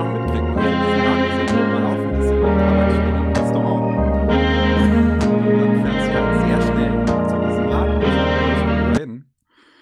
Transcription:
Already playing: A#2 C#3 A3 A#3 C#4 F4 F#4 A#4 C5 C#5 F5
0.25 D#2
0.55 F2 C#3 G#3 C4 E4 C5
0.63 F4
1.48 G#2 G#3 A#3 C4 C#4 F4 C5, clap
1.83 G#3
2.11 C#2 G#3
2.42 D#2 A#2 C#3 D#3 G3 A#3 C#4 D#4 A#4
3.35 A#2 G3 A#3 C#4 D#4 C#5, clap
3.66 A#5
3.82 D#5
3.96 C#2 C5 D#5
4.14 A#4
4.27 D#2 C#3 D#3 G#3 A#3 C4 D#4 A#4
4.93 A#3
5.21 A#2 C#3 G#3 A#3 C#4 D#4 F4, clap
5.84 G#1
5.88 C4
6.14 A#1 A#2 D3 G#3 A#3 D4 F4 A#4
6.18 F3 A#3
7.08 F2 G#3 A#3 D4 F4 G#4, clap
7.41 F5
7.70 D2 G#5
8.00 D#2 C#3 D#3 G3 A#3 C4 D#4 A4 A#4
8.10 A#4
8.67 A#3
8.94 A#2

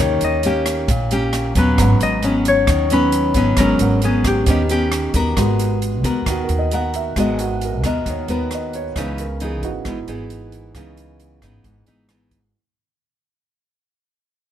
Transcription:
Already playing: A#3 C#4 D#4 G4 A#4 C#5
0.00 D#2 D#3 A#4 C#5 G5
0.21 D#2 D#5, closed hi-hat
0.43 A#3 C#4 G4, closed hi-hat
0.66 cross-stick, closed hi-hat
0.88 A#1 A#2, kick, closed hi-hat
1.11 A#3 C#4 G4, closed hi-hat
1.33 cross-stick, closed hi-hat
1.55 D#2 F#3 B3 C#4 B4, kick, closed hi-hat
1.76 G#1 G#2 C#4 A#5, kick, cross-stick, closed hi-hat
1.80 B4 F#5
2.00 G#1 D#5, closed hi-hat
2.22 F#3 B3 C#4, closed hi-hat
2.45 C#5, closed hi-hat
2.67 D#2 D#3, kick, cross-stick, closed hi-hat
2.90 F#3 B3 C#4 B4, closed hi-hat
3.12 closed hi-hat
3.34 G#1 F#3 B3 C#4, kick, closed hi-hat
3.57 G#1 G#2 F#3 B3 C#4 A#4, kick, cross-stick, closed hi-hat
3.79 G#1 C#4 A#4 B4 F#5, closed hi-hat
4.02 F#3 B3 C#4 G#4, closed hi-hat
4.24 G4, kick, cross-stick, closed hi-hat
4.44 D#2 B3 C#4 G4, kick, closed hi-hat
4.48 D#3 C#4 G4 B4 D#5
4.69 B3 C#4 G4, closed hi-hat
4.92 cross-stick, closed hi-hat
5.14 D#2 B3 F#4 A#4, kick, closed hi-hat
5.36 G#1 G#3 B3 F#4, kick, cross-stick, closed hi-hat
5.59 closed hi-hat
5.82 closed hi-hat
6.04 D#2 B3 F#4 A#4, kick, closed hi-hat
6.26 D#2 D#3 F#4, kick, cross-stick, closed hi-hat
6.44 A#4
6.49 D#2, closed hi-hat
6.59 D#5
6.71 B3 F#4 A#4 F#5, closed hi-hat
6.94 E5, closed hi-hat
7.16 G#1 G#3 B3 F#4 A#4 D#5, kick, cross-stick, closed hi-hat
7.39 F#4, closed hi-hat
7.61 A#4, closed hi-hat
7.83 D#2 B3 F#4 A#4 D#5, kick, cross-stick, closed hi-hat
8.06 D#2 D#3, kick, closed hi-hat
8.10 C#5
8.28 D#2 B3 F#4 A#4 B4, closed hi-hat
8.51 D#5, cross-stick, closed hi-hat
8.73 C#5, closed hi-hat
8.96 C#2 C#3 E3 B3 D#4 B4, kick, cross-stick, closed hi-hat
9.18 A#4, closed hi-hat
9.40 E3 B3 D#4, closed hi-hat
9.44 G#4
9.63 G#1 E3 B3 D#4 F#4, kick, closed hi-hat
9.85 G#1 G#2 E3 B3 D#4 E4, kick, cross-stick, closed hi-hat
10.08 G#1 E3 B3 D#4 G#4, closed hi-hat
10.30 closed hi-hat
10.52 closed hi-hat
10.75 C#2 C#3 E3 B3 D#4, kick, cross-stick, closed hi-hat
10.97 closed hi-hat
11.20 closed hi-hat
11.42 G#1 E3 B3 D#4, kick, cross-stick, closed hi-hat
11.64 G#1 G#2, kick, closed hi-hat
11.86 G#1 E3 B3 D#4, closed hi-hat
12.09 E3 B3 D#4, cross-stick, closed hi-hat
12.31 kick, closed hi-hat

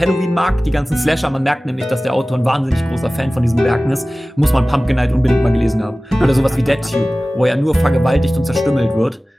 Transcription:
0.06 G4 A4 C5
0.49 A1
0.92 B1 B3
1.80 A4 B4 D#5
2.71 E2 E3
3.57 E4 F#4 G4
4.43 B1 B2
4.85 B1
5.28 E4 F#4 G4
6.11 A1 A3
6.92 G4 A4 C#5
7.73 E2 E3
8.15 E2
8.55 G4 A4 C#5

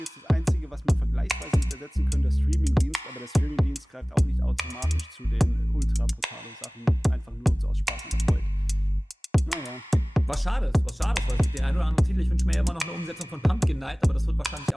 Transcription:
0.06 closed hi-hat
0.30 kick
0.47 kick, closed hi-hat
0.72 A1
0.88 A1, kick, closed hi-hat
1.30 B1, finger snap, closed hi-hat
1.42 closed hi-hat
1.53 B1, kick, closed hi-hat
1.62 closed hi-hat
1.71 closed hi-hat
1.95 C2
2.12 C#2, closed hi-hat
2.53 closed hi-hat
2.67 closed hi-hat
2.77 kick, closed hi-hat
2.94 finger snap, closed hi-hat
3.35 kick, closed hi-hat
3.59 kick
3.76 closed hi-hat
4.01 B1
4.17 B1, kick, closed hi-hat
4.59 D#2, finger snap, closed hi-hat
4.70 closed hi-hat
4.82 D#2, closed hi-hat
4.91 closed hi-hat
5.00 closed hi-hat
5.24 G#1
5.41 A1, kick, closed hi-hat
5.82 closed hi-hat
5.96 closed hi-hat
6.09 closed hi-hat
6.23 finger snap, closed hi-hat
6.64 closed hi-hat
6.87 kick
7.04 kick, closed hi-hat
7.29 G1
7.46 G1, kick, closed hi-hat
7.87 A1, finger snap, closed hi-hat
7.99 closed hi-hat
8.11 A1, closed hi-hat
8.20 closed hi-hat
8.28 G1, kick, closed hi-hat
8.69 closed hi-hat
9.11 closed hi-hat
9.24 closed hi-hat
9.34 kick, closed hi-hat
9.52 finger snap, closed hi-hat
9.93 kick, closed hi-hat
10.16 kick
10.33 F1, closed hi-hat
10.75 A1, kick, closed hi-hat
10.89 closed hi-hat
10.99 A1, closed hi-hat
11.16 G1, finger snap, closed hi-hat
11.30 closed hi-hat
11.40 kick, closed hi-hat
11.57 A#1, closed hi-hat
11.98 B1, kick, closed hi-hat
12.39 closed hi-hat
12.53 closed hi-hat
12.67 closed hi-hat
12.80 finger snap, closed hi-hat
13.21 closed hi-hat
13.45 kick
13.62 kick, closed hi-hat
13.87 A1
14.03 A1, kick, closed hi-hat
14.45 B1, finger snap, closed hi-hat
14.57 closed hi-hat

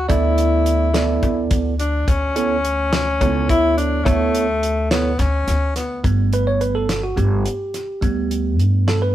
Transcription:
0.08 D2 B3 E4 A4 D5, kick, closed hi-hat
0.38 closed hi-hat
0.66 closed hi-hat
0.94 B3 E4 A4 D5, snare, closed hi-hat
1.23 D2, kick, closed hi-hat
1.51 D2, kick, closed hi-hat
1.79 D4, closed hi-hat
2.08 D2 C#4, kick, closed hi-hat
2.36 B3 E4 A4 C#5, closed hi-hat
2.65 closed hi-hat
2.93 snare, closed hi-hat
3.21 C#2 B3 E4 A4 C#5, kick, closed hi-hat
3.49 D2 E4, kick, closed hi-hat
3.77 D4, closed hi-hat
4.05 D2 A3 B3 E4 A4 C#5, kick, closed hi-hat
4.35 closed hi-hat
4.63 closed hi-hat
4.91 B3 E4 A4 C#5, snare, closed hi-hat
5.19 D2 C#4, kick, snare, closed hi-hat
5.48 D2, snare, closed hi-hat
5.76 B3, snare, closed hi-hat
6.04 G1 G3 A3 B3, kick, closed hi-hat
6.33 B4, closed hi-hat
6.47 C#5
6.61 B4, closed hi-hat
6.75 A4
6.89 snare, closed hi-hat
7.03 F#4
7.16 G1 G3 A3 B3 G4, kick, closed hi-hat
7.46 closed hi-hat
7.74 snare, closed hi-hat
8.01 D2 G3 A3 B3, kick, closed hi-hat
8.31 closed hi-hat
8.59 G2, closed hi-hat
8.88 A4, snare, closed hi-hat
9.02 B4

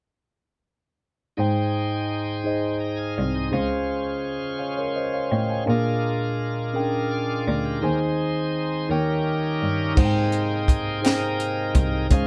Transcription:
1.37 G#2 G#3 D#4 G#4 C5 G5
2.44 D#4 G#4 C5 D#5
2.80 G5 A#5
2.96 F5 G#5
3.16 C2 F5
3.34 C5 D#5
3.51 C#2 C#3 G#3 C#4 F4 G#4 C5 F5
4.59 C#5 F5
4.77 A#4 C#5
4.96 C5 D#5
5.14 C#5 F5
5.31 A2 D#5 G5
5.50 F5 G#5
5.66 A#2 G#3 D4 F4 G#4 A#4 F5
6.73 C#4 G#4 A#4 G5
6.80 D4
7.11 D5 F5
7.48 D2 A#4 D5
7.65 G4 A#4
7.81 D#2 D#3 G#3 C4 D#4 G#4 C5 G#5
8.89 D#2 D#3 G3 A#3 C#4 D#4 G4 A#4 C#5 G5
9.62 G2
9.95 G#2 C3 G#3 A#3 D#4 G#4 C5 F#5 G5, kick, crash
10.05 G5
10.32 closed hi-hat
10.68 kick, closed hi-hat
11.02 D#4 G#4 A#4 C5 G5, closed hi-hat
11.06 snare
11.40 closed hi-hat
11.75 C2, kick, closed hi-hat
12.10 C#2 C#3 D#3 F3 C#4 F4 G#4 C5 F5, kick, closed hi-hat

